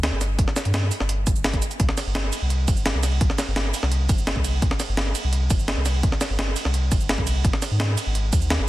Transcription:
Already playing: sub bass D2
0.03 snare, closed hi-hat
0.12 sub bass G1
0.21 snare, closed hi-hat, cabasa
0.39 sub bass G1, kick, closed hi-hat
0.48 snare
0.56 snare, closed hi-hat, cabasa
0.65 sub bass G2, closed hi-hat
0.74 snare, closed hi-hat, cabasa
0.91 open hi-hat, cabasa
1.00 sub bass G1, snare
1.09 closed hi-hat
1.27 sub bass G1, kick, closed hi-hat, cabasa
1.36 cabasa
1.44 snare, closed hi-hat
1.53 sub bass G1, kick, closed hi-hat
1.62 closed hi-hat, cabasa
1.71 closed hi-hat, cabasa
1.80 sub bass C2, kick, closed hi-hat
1.89 snare
1.97 snare, closed hi-hat, ride, cabasa
2.06 sub bass G1
2.15 snare, closed hi-hat
2.33 closed hi-hat, ride, cabasa
2.42 sub bass C2
2.50 closed hi-hat
2.68 sub bass G1, kick, closed hi-hat, ride, cabasa
2.77 cabasa
2.86 snare, closed hi-hat
2.94 sub bass C2
3.03 snare, closed hi-hat, ride, cabasa
3.21 sub bass C2, kick, closed hi-hat
3.30 snare
3.38 snare, closed hi-hat, ride, cabasa
3.48 sub bass G1
3.56 snare, closed hi-hat
3.74 open hi-hat, ride, cabasa
3.83 sub bass C2, snare
3.92 closed hi-hat
4.09 sub bass G1, kick, closed hi-hat, ride, cabasa
4.18 cabasa
4.27 snare, closed hi-hat
4.36 sub bass C2, kick
4.45 closed hi-hat, ride, cabasa
4.62 sub bass C2, kick, closed hi-hat
4.71 snare
4.80 snare, closed hi-hat, ride, cabasa
4.89 sub bass G1
4.97 snare, closed hi-hat
5.15 closed hi-hat, ride, cabasa
5.24 sub bass C2
5.33 closed hi-hat
5.50 sub bass G1, kick, closed hi-hat, ride, cabasa
5.59 cabasa
5.68 snare, closed hi-hat
5.77 sub bass C2
5.86 snare, closed hi-hat, ride, cabasa
6.03 sub bass C2, kick, closed hi-hat
6.12 snare
6.21 snare, closed hi-hat, ride, cabasa
6.30 sub bass G1
6.39 snare, closed hi-hat
6.56 open hi-hat, ride, cabasa
6.65 sub bass C2, snare
6.74 closed hi-hat
6.92 sub bass G1, kick, closed hi-hat, ride, cabasa
7.01 cabasa
7.09 snare, closed hi-hat
7.18 sub bass C2, kick
7.27 closed hi-hat, ride, cabasa
7.45 sub bass G#1, kick, closed hi-hat
7.53 snare
7.62 snare, closed hi-hat, ride, cabasa
7.71 sub bass G#2
7.80 snare, closed hi-hat
7.98 closed hi-hat, ride, cabasa
8.06 sub bass G#1
8.15 closed hi-hat
8.33 sub bass D#2, kick, closed hi-hat, ride, cabasa
8.42 cabasa
8.50 snare, closed hi-hat
8.59 sub bass G#1

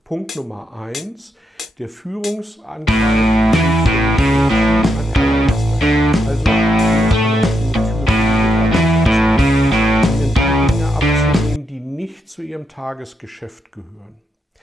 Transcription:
0.29 closed hi-hat
0.95 closed hi-hat
1.60 closed hi-hat
2.24 closed hi-hat
2.88 fingered electric bass A1, overdriven electric guitar A2, kick, open hi-hat
3.53 fingered electric bass E2, overdriven electric guitar E3, snare, open hi-hat
3.86 fingered electric bass A1, overdriven electric guitar A2, kick
4.18 fingered electric bass C#2, overdriven electric guitar C#3, kick, open hi-hat
4.50 fingered electric bass A1, overdriven electric guitar A2
4.83 fingered electric bass A1, overdriven electric guitar A2, snare, open hi-hat
5.16 fingered electric bass C#2, overdriven electric guitar C#3, kick
5.48 fingered electric bass A1, overdriven electric guitar A2, kick, open hi-hat
5.81 fingered electric bass D2, overdriven electric guitar D3
6.13 fingered electric bass A1, overdriven electric guitar A2, snare, open hi-hat
6.46 fingered electric bass A1, overdriven electric guitar A2, kick
6.79 open hi-hat
7.11 fingered electric bass A2, overdriven electric guitar A3, kick, snare
7.43 fingered electric bass A1, overdriven electric guitar A2, snare, open hi-hat
7.76 fingered electric bass A1, overdriven electric guitar A2
8.08 fingered electric bass A1, overdriven electric guitar A2, kick, open hi-hat
8.73 fingered electric bass E2, overdriven electric guitar E3, snare, open hi-hat
9.06 fingered electric bass A1, overdriven electric guitar A2, kick
9.38 fingered electric bass C#2, overdriven electric guitar C#3, kick, open hi-hat
9.71 fingered electric bass A1, overdriven electric guitar A2, snare
10.03 fingered electric bass A1, overdriven electric guitar A2, snare, open hi-hat
10.36 fingered electric bass C#2, overdriven electric guitar C#3, kick
10.68 fingered electric bass A1, overdriven electric guitar A2, kick, open hi-hat
11.02 fingered electric bass D2, overdriven electric guitar D3
11.34 fingered electric bass A1, overdriven electric guitar A2, snare, open hi-hat

